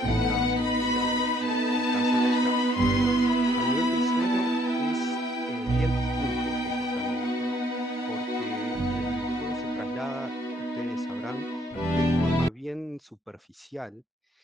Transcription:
0.06 A1 A2 A3 B3 D#4 B4 F#5
0.33 B3
0.55 D#4 B5
0.80 F#4
1.03 D#4
1.25 B3
1.45 A3 A5
1.71 B3
1.92 D#4
2.13 F#4
2.34 D#4 B5
2.56 B3
2.77 G1 G2 G3 E4 C6
3.01 B3
3.26 E4 B5
3.48 G4
3.72 E4
3.96 B3
4.18 G3 A5
4.43 B3
4.66 E4 G5
4.92 G4
5.16 E4
5.42 B3
5.68 B1 B2 B3 D#4 B4 G5
5.94 D#4
6.19 F#4
6.45 D#4
6.71 B3
6.98 D#4
7.24 F#4 F#5
7.51 D#4
7.75 B3
8.00 D#4
8.28 F#4
8.52 D#4
8.76 F#1 F#2 B3
9.03 D#4
9.27 F#4
9.51 D#4
9.77 B3
10.02 D#4
10.27 F#4
10.51 D#4
10.76 B3
11.04 D#4
11.28 F#4
11.51 D#4
11.74 E1 E2 G3 D4 B4 E5
11.97 B3 G4 G5
12.20 G3 E4 B4 E5
12.42 B3 G4 G5

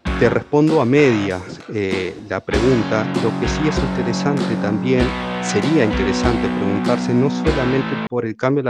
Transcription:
0.06 F#2 C#3 F#3, kick, open hi-hat
0.68 snare, clap, open hi-hat
0.98 F#2 C#3 F#3
1.30 open hi-hat
1.61 clap
1.91 snare, clap, open hi-hat
2.52 F#2 C#3, kick, snare, crash
2.57 F#3
3.14 snare, clap, open hi-hat
3.43 C#3 F#3, kick
3.48 F#2
3.76 kick, snare, open hi-hat
4.38 snare, clap, open hi-hat
4.97 B2 F#3, kick, snare, open hi-hat
5.03 B3
5.62 snare, clap, open hi-hat
5.91 F#3 B3, kick
5.96 B2
6.24 kick, snare, open hi-hat
6.85 snare, clap, open hi-hat
7.45 A2 E3, kick, snare, crash
7.49 A3

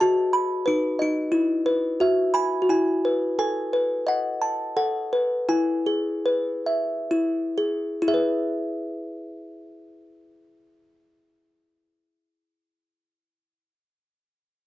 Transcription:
Already playing: B4 D#5
0.00 F#4 A5
0.33 B5
0.66 D#4 B4
0.99 D#4 D#5
1.32 E4
1.66 B4
2.00 F#4 E5
2.34 G#5 B5
2.62 F#4
2.69 E4 G#5
3.05 B4
3.39 A4 G#5
3.73 B4
4.07 D#5 F#5
4.42 A5
4.77 A4 F#5
5.13 B4
5.49 E4 G#5
5.86 G#4
6.26 B4
6.66 E5
7.11 E4
7.58 G#4
8.02 E4
8.08 G#4 E5
8.14 B4

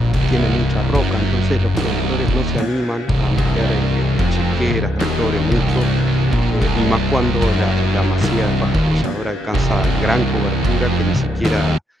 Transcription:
Already playing: A#1 A#2
0.13 C1 C2, kick, crash
0.93 F#1 F#2, kick, crash
1.74 C1 C2, snare, crash
2.27 D#1 D#2, kick
2.56 muted distorted electric guitar stroke, muted picked electric bass stroke, crash
3.08 C1 C2, kick
3.36 C1 C2, kick, crash
4.18 F1 F2, kick, crash
4.70 C1 C2
5.00 D#1 D#2, snare, crash
5.52 C1 C2, kick
5.68 snare
5.81 crash
6.32 A#1 A#2, kick
6.61 C1 C2, kick, crash
7.41 F#1 F#2, kick, crash
8.22 C1 C2, snare, crash
8.74 D#1 D#2, kick
9.02 muted distorted electric guitar stroke, muted picked electric bass stroke, crash
9.54 C1 C2, kick
9.82 C1 C2, kick, crash
10.63 F1 F2, kick, crash
11.15 C1 C2
11.43 D#1 D#2, snare, crash

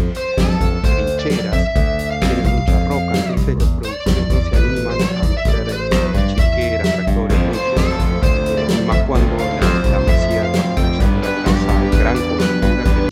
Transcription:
0.15 C5, closed hi-hat
0.37 F2 A4, kick, snare, closed hi-hat
0.49 snare
0.61 F2, kick, closed hi-hat
0.84 D2 C5, kick, closed hi-hat
1.07 closed hi-hat
1.19 D5
1.30 snare, closed hi-hat
1.53 F2 E5, kick, closed hi-hat
1.76 D2, kick, closed hi-hat
1.99 closed hi-hat
2.11 F5
2.21 F2, kick, snare, closed hi-hat
2.33 snare
2.44 C2 F5, kick, closed hi-hat
2.67 F2, kick, closed hi-hat
2.91 closed hi-hat
3.14 snare, closed hi-hat
3.37 C2, kick, closed hi-hat
3.60 E2, kick, closed hi-hat
3.83 D5, closed hi-hat
4.06 E2, kick, snare, closed hi-hat
4.30 E2, kick, closed hi-hat
4.53 A1 B4, kick, closed hi-hat
4.76 closed hi-hat
4.90 C5
4.99 D5, snare, closed hi-hat
5.22 E2, kick, closed hi-hat
5.37 E5
5.45 A1 D5, kick, closed hi-hat
5.69 C5, closed hi-hat
5.91 E2, kick, snare, closed hi-hat
6.14 G2 D5, kick, closed hi-hat
6.38 E2 E5, kick, closed hi-hat
6.61 closed hi-hat
6.84 snare, closed hi-hat
7.07 G2, kick, closed hi-hat
7.29 F2 F3 A3 C4 F4 A4 C5, kick, closed hi-hat
7.51 A3 C4 F4 C5, closed hi-hat
7.63 C4 F4 C5
7.76 F2 F3 A3 C4 F4 A4 C5, kick, snare, closed hi-hat
7.89 snare
7.98 F2 A3 C4 F4 C5, kick, closed hi-hat
8.11 C4 F4 C5
8.22 D2 C5, kick, closed hi-hat
8.32 C4 F4 C5
8.46 closed hi-hat
8.56 C4 F4 C5 D5
8.68 F3 A3 C4 F4 C5, snare, closed hi-hat
8.92 F2 A3 C4 F4 C5 E5, kick, closed hi-hat
9.14 D2 F3 A3 C4 F4 A4 C5, kick, closed hi-hat
9.38 A3 C4 F4 C5 F5, closed hi-hat
9.49 C4 F4 C5
9.61 F2 F3 A3 C4 F4 C5, kick, snare, closed hi-hat
9.73 F4 C5, snare
9.78 C4
9.84 C2 A3 C4 F4 C5, kick, closed hi-hat
9.95 C4 F4 C5
10.07 F2 E5, kick, closed hi-hat
10.18 C4 F4 C5
10.30 closed hi-hat
10.41 C4 F4 C5 F5
10.53 F3 A3 C4 F4 C5, snare, closed hi-hat
10.77 F2 A3 C4 F4 C5 G5, kick, closed hi-hat
11.00 G2 G3 B3 D4 G4 B4, kick, closed hi-hat
11.23 G3 D4 G4 B4, closed hi-hat
11.34 D4 G4 B4
11.46 G2 G3 D4 G4 B4, kick, snare, closed hi-hat
11.58 snare
11.69 G2 G3 D4 G4, kick, closed hi-hat
11.73 B4
11.81 D4 G4 B4
11.92 E2 B4, kick, closed hi-hat
12.04 D4 G4 B4
12.15 D5, closed hi-hat
12.28 D4 G4 B4
12.39 G3 D4 G4 B4, snare, closed hi-hat
12.60 G2 G3 D4 G4 B4, kick, closed hi-hat
12.85 E2 G3 B3 D4 G4 B4, kick, closed hi-hat

